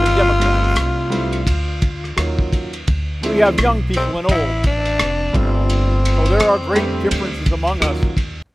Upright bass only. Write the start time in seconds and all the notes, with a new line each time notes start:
Already playing: G1
0.76 C2
1.47 D2
2.18 D#2
2.88 D2
3.58 B1
4.15 muted upright bass stroke
4.29 A1
4.99 F1
5.34 G1
6.41 F2
7.11 D2
7.82 D#2